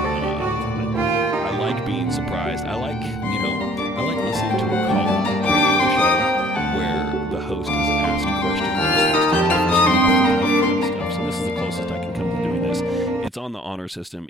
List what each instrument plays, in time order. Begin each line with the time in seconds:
Already playing: grand piano D2, violin D5
0.04 cello A4, grand piano C5
0.21 grand piano D4, cello G4
0.40 grand piano A2, cello F#4, violin D5
0.58 grand piano A#2
0.77 grand piano A2
0.95 grand piano D#2, cello F4, violin A#4 G5
1.14 grand piano A#4
1.32 cello D#4, grand piano G4
1.50 grand piano A#2, cello G4
1.70 grand piano C3, cello A#3
1.88 grand piano A#2, cello C4
2.07 grand piano D2, cello D4, violin F#5
2.26 grand piano D5
2.46 grand piano F#4
2.65 grand piano A2, violin A5
2.85 grand piano A#2, violin G5
3.04 grand piano A2, violin F#5
3.23 grand piano G2, cello C4, violin C6
3.42 grand piano A#3 G4 D5
3.60 grand piano A#3 G4 D5, cello A#3, violin A#5
3.78 grand piano A#3 G4 D5, cello D4, violin A#4 D6
3.97 grand piano A#3 G4 D5, cello C4, violin C6
4.16 grand piano A#3 G4 D5, cello A#3, violin A#5
4.33 grand piano A2, cello A3, violin C5 A5
4.50 cello G3, grand piano A3 F#4 C5, violin G5
4.70 cello F#3, grand piano A3 F#4 C5, violin F#5
4.88 grand piano G2, cello G3, violin D5 G5
5.07 cello A3, grand piano A#3 G4 D5, violin A5
5.25 cello A#3, grand piano A#3 G4 D5, violin A#5
5.44 grand piano D#2, cello D4, violin G5 D6
5.63 grand piano C4 G4 C5
5.80 cello C4, grand piano C4 G4 C5, violin C6
5.98 grand piano C4 G4 C5, cello D#4, violin D#6
6.17 cello A#3, grand piano C4 G4 C5, violin A#5
6.37 cello G3, grand piano C4 G4 C5, violin G5
6.55 grand piano D2, cello A3, violin F#5 A5
6.75 grand piano D4 F#4 A4
6.93 grand piano D4 F#4 A4
7.13 grand piano D4 F#4 A4
7.31 grand piano D4 F#4 A4
7.50 grand piano D4 F#4 A4
7.67 grand piano D2, cello D4, violin F5 D6
7.86 grand piano D4 F4 A4
8.04 cello C4, grand piano D4 F4 A4, violin C6
8.23 grand piano G2, cello D4, violin G5 D6
8.42 cello C4, grand piano D4 G4 A#4, violin C6
8.60 cello A#3, grand piano D4 G4 A#4, violin A#5
8.77 grand piano D#2, cello F4, violin F6
8.96 grand piano D#4 G4 A#4
9.14 grand piano D#4 G4 A#4, cello D#4, violin D#6
9.32 grand piano F2, cello G4, violin A5 G6
9.50 grand piano C4 D#4 A4, cello F4, violin F6
9.69 grand piano C4 D#4 A4, cello D#4, violin D#6
9.87 grand piano G2, cello C4, violin G5 C6
10.07 grand piano A#3 D4 A#4
10.25 cello A#3, grand piano A#3 D4 A#4, violin A#5
10.42 grand piano A#3 D4 A#4, cello D4, violin A#4 D6
10.61 grand piano A#3 D4 A#4, cello C4, violin C6
10.81 grand piano A#3 D4 A#4, cello A#3, violin A#5
11.00 grand piano F2, cello F3, violin D5 F5
11.20 grand piano A#3 D4 A#4
11.39 grand piano A#3 D4 A#4
11.57 grand piano F2, violin D5
11.76 grand piano A3 C4 C5, violin C5
11.94 grand piano A3 C4 C5, violin F5
12.14 grand piano A#1, cello A#3, violin A#4
12.25 grand piano F2
12.34 grand piano A#3
12.43 grand piano D4
12.51 cello C4, grand piano A#4, violin C5
12.61 grand piano D4
12.69 cello D4, violin D5, grand piano D5
12.79 grand piano A#5
12.87 cello C4, violin C5, grand piano D5
12.97 grand piano A#4
13.06 cello A#3, grand piano D4, violin A#4
13.15 grand piano A#3